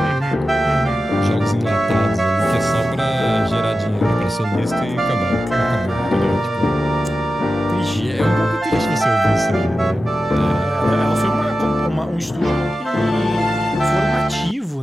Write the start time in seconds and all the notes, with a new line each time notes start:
Already playing: G4 C5
0.21 F5 A5
0.31 D2 D3 F3 A#3 D4 G4
0.48 E5 G5
0.85 D5 F5
1.09 G1 G2 F3 A#3 D4 G4
1.39 A#4 D5
1.65 C#5 E5
1.89 A1 A2 E3 A3 C#4 G4
2.17 C#5 E5
2.40 E1 E2 E3 A3 C#4
2.44 G4
2.98 E5 G5
3.20 A1 A2 E3 A3 C#4
3.24 G4
3.51 C#5 E5
3.75 G#1
3.82 G1
3.88 G#1
3.94 A1
4.01 A#1 A#2 F3 A#3 D4 A4 A#4 D5
4.43 F5 A5
4.52 F1 F2 F3 A#3 D4 A4
4.71 E5 G5
4.97 D5 F5
5.30 A#1 A#2 F3 A#3 D4
5.34 A4
5.50 C5 E5
5.84 F1 A#4
5.88 E2 D5
5.98 F2
6.05 F#2
6.10 G1 G2 F3 A#3 D4 G4
6.61 D2 D3 F3 A#3 D4 G4
7.40 G1 G2 F3 A#3 D4 G4
8.19 A1 A2 F3 A3 D4 A4 C5
8.62 F5 A5
8.71 A1 A2 F3 A3 D4 A4
9.00 E5 G5
9.24 A1 A2 E3 A3 C#4 G4
9.49 E1 E2 E3 A3 C#4 G4 F5
9.54 D5
9.78 C#5 E5
10.06 A4 D5
10.29 D2 D3 A3 C4 F4
10.82 A1 A2 D3 A3 C4 F4
11.59 D2 D3 A3 C4
11.64 F4
12.16 C2
12.22 B1
12.30 C2
12.35 C#2
12.42 D2 D3 F3 A3 D4 F4 A4 D5 A5
12.47 F5
12.85 C5 E5
12.93 A1 A2 D3 F3 A3 D4 F4 A4
12.98 F4
13.12 D5 F5
13.38 F5 A5
13.73 D2 D3 F3 A3 D4 F4 A4
13.80 E5 G5
14.32 F5 A5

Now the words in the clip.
Uhum, uhum. Jogos enlatados ali que é só pra gerar dinheiro pra sonista e acabar. Acabou, Caralho, entendeu? né, Tipo. mano? Triste. E é né? um pouco triste você ouvir isso aí, né? É, ela, ela foi uma, uma- um estúdio que formativo,